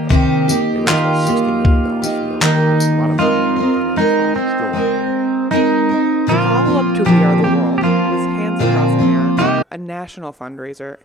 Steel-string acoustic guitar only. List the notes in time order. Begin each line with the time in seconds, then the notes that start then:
Already playing: A#3 D#4 G4
0.09 C3 D#3 A#3 D#4 G4
0.48 A#3 D#4 G4
0.86 D#3 A#3 D#4 G4
1.25 A#3 D#4 G4
2.02 A#3 D#4 G4
2.40 D#3 A#3 D#4 G4
3.18 G#3 C4 D#4 A#4
3.56 C4 D#4 A#4
3.96 G#3 C4 D#4 A#4
4.35 C4 D#4 A#4
4.73 G#3 C4 D#4 A#4
5.51 G#3 C4 D#4 A#4
5.89 C4 D#4 A#4
6.27 A#2 D3 F3 A#3 C4 F4
6.65 F3 A#3 C4 F4
7.05 A#2 D3 F3 A#3 C4 F4
7.42 F3 A#3 C4 F4
7.81 F3 A#3 C4 F4
8.59 A#2 D3 F3 A#3 C4 F4
8.98 A#3 C4 F4
9.02 F3
9.37 C3 G3 A#3 D#4 A#4